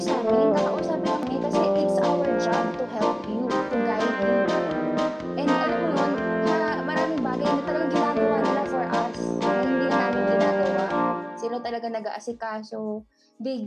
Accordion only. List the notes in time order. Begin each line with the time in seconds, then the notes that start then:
0.08 F3 A3 C4
0.56 F3 A3 C4
1.04 F3 A3 C4
1.54 F3 A#3 D4
2.02 F3 A#3 D4
2.51 F3 A#3 D4
3.00 F3 A#3 D4
3.50 G3 C4 D#4
4.00 G3 C4 D#4
4.47 G3 C4 D#4
4.96 G3 C4 D#4
5.47 F3 A#3 D4
5.96 F3 A#3 D4
6.44 F3 A3 C4
6.94 F3 A3 C4
7.44 F3 A#3 D4
7.92 F3 A#3 D4
8.41 F3 A#3 D4
8.91 F3 A#3 D4
9.41 F3 A#3 D4
9.90 F3 A#3 D4
10.41 F3 A#3 D4
10.91 F3 A#3 D4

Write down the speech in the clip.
sa amin, kakausapin nyo kami kasi it's our job to help you, to guide you. And alam mo yun, ha, maraming bagay na talagang ginagawa nila for us na hindi na namin ginagawa. Sila talaga nag-aasikaso. They